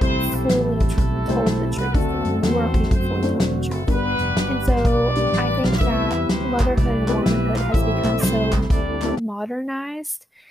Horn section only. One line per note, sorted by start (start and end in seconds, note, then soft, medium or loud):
0.03 0.31 C4 loud
0.03 0.49 E4 medium
0.03 0.95 G4 medium
0.03 0.31 C5 loud
0.33 0.49 A3 medium
0.33 0.49 A4 loud
0.50 1.74 A3 loud
0.50 1.74 E4 medium
0.50 1.74 A4 loud
1.77 1.95 B3 medium
1.77 1.95 B4 medium
1.93 2.41 A3 loud
1.93 2.43 C4 medium
1.93 2.41 F#4 medium
1.93 2.41 A4 loud
2.42 2.91 C4 medium
2.42 2.91 F#4 medium
2.42 2.91 A4 medium
2.42 2.91 C5 loud
2.92 3.35 C4 medium
2.92 3.84 F#4 medium
2.92 3.71 A4 medium
2.92 3.35 C5 medium
3.72 3.87 A3 medium
3.72 3.87 A4 medium
3.90 4.64 B3 loud
3.90 4.82 D4 medium
3.90 4.82 G4 medium
3.90 4.64 B4 loud
4.67 4.85 C4 medium
4.67 4.85 C5 loud
4.85 5.64 D4 loud
4.85 5.78 G4 medium
4.85 5.78 B4 medium
4.85 5.64 D5 loud
5.62 5.80 F4 loud
5.62 5.80 F5 loud
5.78 6.24 E4 loud
5.78 6.29 G4 medium
5.78 6.73 B4 medium
5.78 6.24 E5 loud
6.28 6.77 C4 loud
6.28 7.22 E4 medium
6.28 6.75 G4 medium
6.28 6.77 C5 loud
6.74 7.24 D4 loud
6.74 7.69 G4 medium
6.74 7.69 B4 medium
6.74 7.24 D5 loud
7.22 7.55 E4 loud
7.22 7.55 E5 loud
7.55 7.73 F4 loud
7.55 7.73 F5 loud
7.72 8.21 E4 loud
7.72 8.22 G4 medium
7.72 8.19 C5 loud
7.72 8.21 E5 loud
8.20 8.55 C4 loud
8.20 9.15 E4 medium
8.20 8.56 G4 medium
8.20 8.55 C5 loud
8.70 9.15 D4 loud
8.70 9.20 G4 medium
8.70 9.15 D5 loud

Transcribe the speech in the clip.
fully tr- told the truth. Um, we weren't being fully told the truth. And so I think that motherhood and womanhood has become so modernized